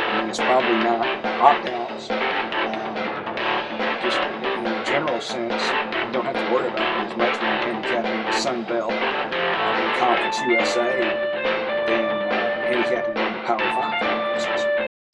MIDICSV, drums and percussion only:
0, 0, Header, 1, 2, 480
1, 0, Start_track
1, 0, Key_signature, -1, "minor"
1, 0, Tempo, 426136
1, 1883, Time_signature, 4, 2, 24, 8
1, 16747, End_track
2, 0, Start_track
2, 0, Title_t, "Drums"
2, 194, Note_on_c, 9, 46, 56
2, 307, Note_off_c, 9, 46, 0
2, 435, Note_on_c, 9, 38, 127
2, 435, Note_on_c, 9, 46, 85
2, 547, Note_off_c, 9, 38, 0
2, 547, Note_off_c, 9, 46, 0
2, 554, Note_on_c, 9, 38, 34
2, 666, Note_off_c, 9, 38, 0
2, 673, Note_on_c, 9, 46, 58
2, 676, Note_on_c, 9, 36, 82
2, 786, Note_off_c, 9, 46, 0
2, 788, Note_off_c, 9, 36, 0
2, 909, Note_on_c, 9, 46, 83
2, 916, Note_on_c, 9, 36, 120
2, 1022, Note_off_c, 9, 46, 0
2, 1028, Note_off_c, 9, 36, 0
2, 1155, Note_on_c, 9, 46, 57
2, 1158, Note_on_c, 9, 36, 79
2, 1268, Note_off_c, 9, 46, 0
2, 1271, Note_off_c, 9, 36, 0
2, 1398, Note_on_c, 9, 38, 102
2, 1398, Note_on_c, 9, 46, 82
2, 1511, Note_off_c, 9, 38, 0
2, 1511, Note_off_c, 9, 46, 0
2, 1640, Note_on_c, 9, 46, 65
2, 1752, Note_off_c, 9, 46, 0
2, 1879, Note_on_c, 9, 46, 89
2, 1880, Note_on_c, 9, 36, 125
2, 1992, Note_off_c, 9, 36, 0
2, 1992, Note_off_c, 9, 46, 0
2, 2122, Note_on_c, 9, 46, 62
2, 2235, Note_off_c, 9, 46, 0
2, 2365, Note_on_c, 9, 38, 125
2, 2365, Note_on_c, 9, 46, 85
2, 2477, Note_off_c, 9, 38, 0
2, 2477, Note_off_c, 9, 46, 0
2, 2601, Note_on_c, 9, 36, 74
2, 2605, Note_on_c, 9, 38, 33
2, 2605, Note_on_c, 9, 46, 59
2, 2714, Note_off_c, 9, 36, 0
2, 2718, Note_off_c, 9, 38, 0
2, 2718, Note_off_c, 9, 46, 0
2, 2841, Note_on_c, 9, 36, 113
2, 2845, Note_on_c, 9, 46, 78
2, 2954, Note_off_c, 9, 36, 0
2, 2958, Note_off_c, 9, 46, 0
2, 3081, Note_on_c, 9, 36, 83
2, 3086, Note_on_c, 9, 46, 60
2, 3194, Note_off_c, 9, 36, 0
2, 3199, Note_off_c, 9, 46, 0
2, 3325, Note_on_c, 9, 38, 56
2, 3436, Note_on_c, 9, 48, 68
2, 3437, Note_off_c, 9, 38, 0
2, 3549, Note_off_c, 9, 48, 0
2, 3556, Note_on_c, 9, 45, 92
2, 3669, Note_off_c, 9, 45, 0
2, 3677, Note_on_c, 9, 43, 81
2, 3790, Note_off_c, 9, 43, 0
2, 3794, Note_on_c, 9, 49, 95
2, 3799, Note_on_c, 9, 36, 125
2, 3906, Note_off_c, 9, 49, 0
2, 3911, Note_off_c, 9, 36, 0
2, 4042, Note_on_c, 9, 46, 54
2, 4154, Note_off_c, 9, 46, 0
2, 4273, Note_on_c, 9, 38, 124
2, 4273, Note_on_c, 9, 46, 81
2, 4386, Note_off_c, 9, 38, 0
2, 4386, Note_off_c, 9, 46, 0
2, 4512, Note_on_c, 9, 46, 55
2, 4518, Note_on_c, 9, 36, 67
2, 4625, Note_off_c, 9, 46, 0
2, 4630, Note_off_c, 9, 36, 0
2, 4760, Note_on_c, 9, 36, 122
2, 4763, Note_on_c, 9, 46, 81
2, 4872, Note_off_c, 9, 36, 0
2, 4876, Note_off_c, 9, 46, 0
2, 5000, Note_on_c, 9, 36, 78
2, 5005, Note_on_c, 9, 46, 59
2, 5112, Note_off_c, 9, 36, 0
2, 5118, Note_off_c, 9, 46, 0
2, 5239, Note_on_c, 9, 38, 97
2, 5239, Note_on_c, 9, 46, 66
2, 5352, Note_off_c, 9, 38, 0
2, 5352, Note_off_c, 9, 46, 0
2, 5480, Note_on_c, 9, 46, 64
2, 5593, Note_off_c, 9, 46, 0
2, 5717, Note_on_c, 9, 36, 113
2, 5720, Note_on_c, 9, 46, 91
2, 5830, Note_off_c, 9, 36, 0
2, 5833, Note_off_c, 9, 46, 0
2, 5962, Note_on_c, 9, 46, 61
2, 6075, Note_off_c, 9, 46, 0
2, 6196, Note_on_c, 9, 38, 125
2, 6196, Note_on_c, 9, 46, 89
2, 6308, Note_off_c, 9, 38, 0
2, 6308, Note_off_c, 9, 46, 0
2, 6319, Note_on_c, 9, 38, 32
2, 6432, Note_off_c, 9, 38, 0
2, 6436, Note_on_c, 9, 36, 73
2, 6438, Note_on_c, 9, 46, 59
2, 6548, Note_off_c, 9, 36, 0
2, 6550, Note_off_c, 9, 46, 0
2, 6672, Note_on_c, 9, 36, 111
2, 6675, Note_on_c, 9, 46, 79
2, 6785, Note_off_c, 9, 36, 0
2, 6787, Note_off_c, 9, 46, 0
2, 6908, Note_on_c, 9, 46, 60
2, 6911, Note_on_c, 9, 36, 95
2, 7020, Note_off_c, 9, 46, 0
2, 7024, Note_off_c, 9, 36, 0
2, 7148, Note_on_c, 9, 38, 100
2, 7148, Note_on_c, 9, 46, 71
2, 7261, Note_off_c, 9, 38, 0
2, 7261, Note_off_c, 9, 46, 0
2, 7389, Note_on_c, 9, 46, 59
2, 7501, Note_off_c, 9, 46, 0
2, 7628, Note_on_c, 9, 46, 83
2, 7629, Note_on_c, 9, 36, 122
2, 7740, Note_off_c, 9, 46, 0
2, 7742, Note_off_c, 9, 36, 0
2, 7867, Note_on_c, 9, 46, 56
2, 7980, Note_off_c, 9, 46, 0
2, 8104, Note_on_c, 9, 38, 118
2, 8104, Note_on_c, 9, 46, 84
2, 8217, Note_off_c, 9, 38, 0
2, 8217, Note_off_c, 9, 46, 0
2, 8224, Note_on_c, 9, 38, 30
2, 8336, Note_off_c, 9, 38, 0
2, 8339, Note_on_c, 9, 38, 31
2, 8339, Note_on_c, 9, 46, 56
2, 8346, Note_on_c, 9, 36, 78
2, 8451, Note_off_c, 9, 38, 0
2, 8451, Note_off_c, 9, 46, 0
2, 8458, Note_off_c, 9, 36, 0
2, 8581, Note_on_c, 9, 46, 81
2, 8585, Note_on_c, 9, 36, 109
2, 8694, Note_off_c, 9, 46, 0
2, 8697, Note_off_c, 9, 36, 0
2, 8821, Note_on_c, 9, 46, 58
2, 8824, Note_on_c, 9, 36, 89
2, 8934, Note_off_c, 9, 46, 0
2, 8936, Note_off_c, 9, 36, 0
2, 9057, Note_on_c, 9, 38, 102
2, 9057, Note_on_c, 9, 46, 69
2, 9169, Note_off_c, 9, 38, 0
2, 9169, Note_off_c, 9, 46, 0
2, 9307, Note_on_c, 9, 46, 62
2, 9420, Note_off_c, 9, 46, 0
2, 9541, Note_on_c, 9, 46, 87
2, 9543, Note_on_c, 9, 36, 112
2, 9653, Note_off_c, 9, 46, 0
2, 9656, Note_off_c, 9, 36, 0
2, 9780, Note_on_c, 9, 46, 60
2, 9892, Note_off_c, 9, 46, 0
2, 10017, Note_on_c, 9, 38, 123
2, 10017, Note_on_c, 9, 46, 88
2, 10130, Note_off_c, 9, 38, 0
2, 10130, Note_off_c, 9, 46, 0
2, 10141, Note_on_c, 9, 38, 32
2, 10253, Note_off_c, 9, 38, 0
2, 10260, Note_on_c, 9, 36, 75
2, 10262, Note_on_c, 9, 46, 65
2, 10373, Note_off_c, 9, 36, 0
2, 10374, Note_off_c, 9, 46, 0
2, 10501, Note_on_c, 9, 36, 106
2, 10501, Note_on_c, 9, 46, 76
2, 10614, Note_off_c, 9, 36, 0
2, 10614, Note_off_c, 9, 46, 0
2, 10737, Note_on_c, 9, 46, 60
2, 10740, Note_on_c, 9, 36, 93
2, 10849, Note_off_c, 9, 46, 0
2, 10853, Note_off_c, 9, 36, 0
2, 10976, Note_on_c, 9, 38, 99
2, 10976, Note_on_c, 9, 46, 71
2, 11088, Note_off_c, 9, 38, 0
2, 11088, Note_off_c, 9, 46, 0
2, 11217, Note_on_c, 9, 46, 58
2, 11329, Note_off_c, 9, 46, 0
2, 11457, Note_on_c, 9, 36, 108
2, 11459, Note_on_c, 9, 46, 52
2, 11570, Note_off_c, 9, 36, 0
2, 11571, Note_off_c, 9, 46, 0
2, 11934, Note_on_c, 9, 38, 113
2, 11934, Note_on_c, 9, 46, 54
2, 12046, Note_off_c, 9, 38, 0
2, 12046, Note_off_c, 9, 46, 0
2, 12417, Note_on_c, 9, 36, 100
2, 12418, Note_on_c, 9, 46, 51
2, 12530, Note_off_c, 9, 36, 0
2, 12531, Note_off_c, 9, 46, 0
2, 12895, Note_on_c, 9, 38, 95
2, 12895, Note_on_c, 9, 46, 48
2, 13008, Note_off_c, 9, 38, 0
2, 13008, Note_off_c, 9, 46, 0
2, 13377, Note_on_c, 9, 46, 61
2, 13379, Note_on_c, 9, 36, 109
2, 13489, Note_off_c, 9, 46, 0
2, 13492, Note_off_c, 9, 36, 0
2, 13862, Note_on_c, 9, 38, 108
2, 13862, Note_on_c, 9, 46, 59
2, 13974, Note_off_c, 9, 38, 0
2, 13974, Note_off_c, 9, 46, 0
2, 14342, Note_on_c, 9, 36, 94
2, 14342, Note_on_c, 9, 46, 56
2, 14455, Note_off_c, 9, 36, 0
2, 14455, Note_off_c, 9, 46, 0
2, 14822, Note_on_c, 9, 38, 99
2, 14822, Note_on_c, 9, 46, 46
2, 14934, Note_off_c, 9, 38, 0
2, 14934, Note_off_c, 9, 46, 0
2, 15306, Note_on_c, 9, 36, 102
2, 15308, Note_on_c, 9, 46, 59
2, 15419, Note_off_c, 9, 36, 0
2, 15421, Note_off_c, 9, 46, 0
2, 15782, Note_on_c, 9, 38, 112
2, 15782, Note_on_c, 9, 46, 59
2, 15895, Note_off_c, 9, 38, 0
2, 15895, Note_off_c, 9, 46, 0
2, 16149, Note_on_c, 9, 38, 30
2, 16262, Note_off_c, 9, 38, 0
2, 16267, Note_on_c, 9, 36, 97
2, 16267, Note_on_c, 9, 46, 52
2, 16379, Note_off_c, 9, 46, 0
2, 16380, Note_off_c, 9, 36, 0
2, 16747, End_track
0, 0, End_of_file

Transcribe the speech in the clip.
I mean, it's probably not opt outs. Um, just in a general sense, you don't have to worry about them as much when you're handicapping the Sun Belt uh, in Conference USA than um, handicapping one of the Power Five conferences.